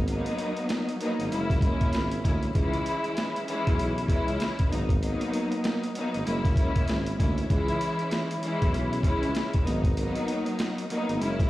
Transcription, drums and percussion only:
0.08 closed hi-hat medium
0.26 closed hi-hat medium
0.39 closed hi-hat medium
0.57 closed hi-hat soft
0.69 snare loud
0.69 closed hi-hat medium
0.89 closed hi-hat medium
1.01 closed hi-hat medium
1.20 closed hi-hat medium
1.32 closed hi-hat medium
1.50 kick loud
1.50 snare soft
1.50 closed hi-hat medium
1.61 kick medium
1.61 closed hi-hat medium
1.81 kick medium
1.81 closed hi-hat medium
1.93 snare loud
1.93 closed hi-hat medium
2.11 closed hi-hat medium
2.25 kick medium
2.25 closed hi-hat medium
2.43 closed hi-hat soft
2.55 kick loud
2.55 closed hi-hat medium
2.74 closed hi-hat medium
2.86 closed hi-hat medium
3.04 closed hi-hat soft
3.17 snare loud
3.17 closed hi-hat medium
3.36 closed hi-hat medium
3.48 closed hi-hat medium
3.67 kick loud
3.67 closed hi-hat medium
3.79 closed hi-hat medium
3.98 closed hi-hat medium
4.08 kick medium
4.08 closed hi-hat medium
4.28 closed hi-hat medium
4.40 snare loud
4.40 closed hi-hat medium
4.59 kick medium
4.59 closed hi-hat medium
4.73 closed hi-hat medium
4.89 kick medium
4.89 closed hi-hat soft
5.03 closed hi-hat medium
5.21 closed hi-hat medium
5.33 closed hi-hat medium
5.52 closed hi-hat soft
5.64 snare loud
5.64 closed hi-hat medium
5.83 closed hi-hat medium
5.95 closed hi-hat medium
6.14 closed hi-hat medium
6.27 closed hi-hat medium
6.45 kick loud
6.45 snare soft
6.45 closed hi-hat medium
6.56 kick medium
6.56 closed hi-hat medium
6.76 kick medium
6.76 closed hi-hat medium
6.88 snare loud
6.88 closed hi-hat medium
7.06 closed hi-hat medium
7.20 kick medium
7.20 closed hi-hat medium
7.38 closed hi-hat soft
7.50 kick loud
7.50 closed hi-hat medium
7.68 closed hi-hat medium
7.81 closed hi-hat medium
7.99 closed hi-hat soft
8.11 snare loud
8.11 closed hi-hat medium
8.31 closed hi-hat medium
8.43 closed hi-hat medium
8.62 kick loud
8.62 closed hi-hat medium
8.74 closed hi-hat medium
8.93 closed hi-hat medium
9.03 kick medium
9.03 closed hi-hat medium
9.23 closed hi-hat medium
9.35 snare loud
9.35 closed hi-hat medium
9.54 kick medium
9.54 closed hi-hat medium
9.67 closed hi-hat medium
9.84 kick medium
9.84 closed hi-hat soft
9.97 closed hi-hat medium
10.16 closed hi-hat medium
10.28 closed hi-hat medium
10.46 closed hi-hat soft
10.59 snare loud
10.59 closed hi-hat loud
10.78 closed hi-hat medium
10.90 closed hi-hat medium
11.09 closed hi-hat medium
11.21 closed hi-hat medium
11.40 kick loud
11.40 snare soft
11.40 closed hi-hat medium

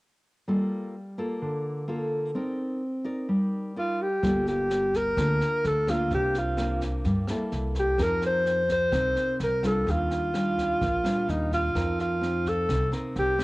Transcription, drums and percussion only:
4.23 kick medium
4.23 cross-stick soft
4.23 snare soft
4.47 snare soft
4.70 snare soft
4.94 kick soft
4.94 snare soft
5.17 kick medium
5.17 cross-stick medium
5.17 snare soft
5.40 snare soft
5.64 snare soft
5.87 kick soft
5.87 cross-stick soft
5.87 snare soft
6.10 kick soft
6.10 snare soft
6.34 snare soft
6.57 cross-stick medium
6.57 snare soft
6.81 kick soft
6.81 snare soft
7.04 kick medium
7.04 snare soft
7.27 cross-stick medium
7.27 snare soft
7.52 snare soft
7.75 kick soft
7.75 snare soft
7.98 kick soft
7.98 cross-stick soft
7.98 snare soft
8.21 snare soft
8.46 snare soft
8.69 kick soft
8.69 snare soft
8.92 kick medium
8.92 cross-stick medium
8.92 snare soft
9.16 snare soft
9.40 snare soft
9.63 kick soft
9.63 cross-stick soft
9.63 snare soft
9.87 kick medium
9.87 snare soft
10.11 snare soft
10.34 cross-stick medium
10.34 snare soft
10.58 kick soft
10.58 snare soft
10.81 kick medium
10.81 snare soft
11.05 cross-stick medium
11.05 snare soft
11.29 snare soft
11.52 kick soft
11.52 snare soft
11.75 kick soft
11.75 cross-stick medium
11.75 snare soft
11.99 snare soft
12.23 snare soft
12.45 kick soft
12.45 snare soft
12.69 kick medium
12.69 cross-stick medium
12.69 snare soft
12.92 snare soft
13.16 snare soft
13.39 kick soft
13.39 cross-stick medium
13.39 snare soft

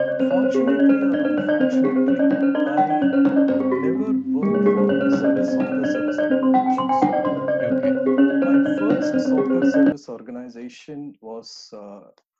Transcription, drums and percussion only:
0.19 kendang low soft
0.31 kendang slap soft
0.42 kendang low soft
0.55 kendang slap soft
0.90 kendang high soft
1.02 kendang slap soft
1.13 kendang low soft
1.25 kendang slap soft
1.37 kendang high soft
1.37 kendang low soft
1.49 kendang slap soft
1.61 kendang low soft
1.73 kendang slap soft
1.85 kendang high soft
2.08 kendang low soft
2.20 kendang slap soft
2.31 kendang high soft
2.67 kendang slap soft
2.78 kendang high soft
3.02 kendang low soft
3.14 kendang slap soft
3.25 kendang high soft
3.25 kendang low soft
3.37 kendang slap soft
3.48 kendang high soft
3.48 kendang low soft
3.60 kendang slap soft
4.54 kendang slap soft
4.66 kendang high soft
4.78 kendang slap soft
4.90 kendang low soft
5.01 kendang slap soft
5.13 kendang high soft
5.13 kendang low soft
5.37 kendang low soft
5.48 kendang slap soft
5.60 kendang high soft
5.84 kendang low soft
5.96 kendang slap soft
6.20 kendang slap soft
6.43 kendang slap soft
6.55 kendang high soft
6.67 kendang slap soft
6.79 kendang low soft
6.90 kendang slap soft
7.02 kendang high soft
7.02 kendang low soft
7.25 kendang high soft
7.25 kendang low soft
7.37 kendang slap soft
7.72 kendang low soft
7.83 kendang slap soft
8.07 kendang slap soft
8.30 kendang slap soft
8.42 kendang high soft
8.54 kendang slap soft
8.67 kendang low soft
8.78 kendang slap soft
8.90 kendang high soft
8.90 kendang low soft
9.02 kendang slap soft
9.13 kendang low soft
9.26 kendang slap soft
9.38 kendang high soft
9.62 kendang low soft
9.75 kendang slap soft
9.86 kendang high soft

